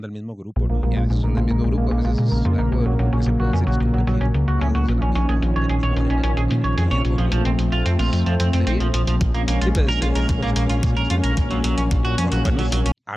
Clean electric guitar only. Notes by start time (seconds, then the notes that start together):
0.70 A#3
0.83 A#3
0.97 F4
1.24 A#4
1.37 F4
1.51 A#4
1.78 A#3
1.91 A#3
2.05 F4
2.32 A#4
2.45 F4
2.59 A#4
2.86 F#3
2.99 F#3
3.13 C#4
3.40 F#4
3.53 C#4
3.67 F#4
3.94 F#3
4.07 F#3
4.21 C#4
4.48 F#4
4.61 C#4
4.75 F#4
5.02 C#4
5.15 C#4
5.29 G#4
5.56 C#5
5.69 G#4
5.83 C#5
6.10 C#4
6.24 C#4
6.37 G#4
6.64 C#5
6.77 G#4
6.91 C#5
7.18 F3
7.32 F3
7.45 C4
7.72 F4
7.86 C4
7.99 F4
8.26 F3
8.40 C4
8.53 C4
8.67 C4
8.80 F3
8.94 F3
9.07 F3
9.34 A#3
9.48 A#3
9.61 F4
9.89 A#4
10.02 F4
10.15 A#4
10.43 A#3
10.56 A#3
10.70 F4
10.97 A#4
11.10 F4
11.23 A#4
11.51 F#3
11.64 F#3
11.78 C#4
12.05 F#4
12.18 C#4
12.32 F#4
12.59 F#3
12.72 F#3
12.86 C#4